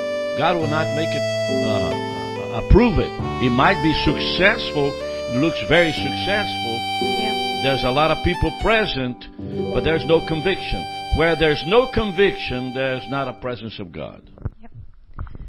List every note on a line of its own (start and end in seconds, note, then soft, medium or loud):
0.00 0.57 G2 medium
0.00 0.57 G3 soft
0.00 0.57 A3 soft
0.00 0.57 B3 soft
0.00 0.61 D5 medium
0.62 3.16 A2 soft
0.62 1.93 E5 medium
1.48 3.15 G3 soft
1.48 3.15 A3 soft
1.48 3.16 C4 soft
1.92 2.37 A4 medium
2.36 2.80 B4 medium
2.78 3.20 G4 medium
3.19 5.93 D2 soft
3.19 3.66 F#4 medium
3.64 4.09 A4 medium
4.06 5.92 F#3 soft
4.06 5.93 A3 soft
4.06 5.93 D4 soft
4.06 5.02 C5 medium
5.01 5.73 D5 medium
5.73 6.00 F#5 medium
5.97 9.37 G2 soft
5.97 8.35 G5 medium
7.01 9.51 F#3 soft
7.01 9.50 G3 soft
7.01 9.51 B3 soft
8.34 8.48 A5 medium
8.46 8.61 G5 medium
8.59 8.75 F#5 medium
8.73 8.86 G5 medium
9.39 13.07 G2 soft
9.45 13.14 D3 soft
9.52 13.20 G3 soft
9.56 13.26 F#3 soft
9.56 13.24 G5 medium
9.65 13.33 B4 soft
9.71 13.39 D5 soft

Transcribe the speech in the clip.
God will not make it uh, uh, approve it. It might be successful. It looks very successful. Yeah. There's a lot of people present, but there's no conviction. Where there's no conviction, there's not a presence of God. Yep.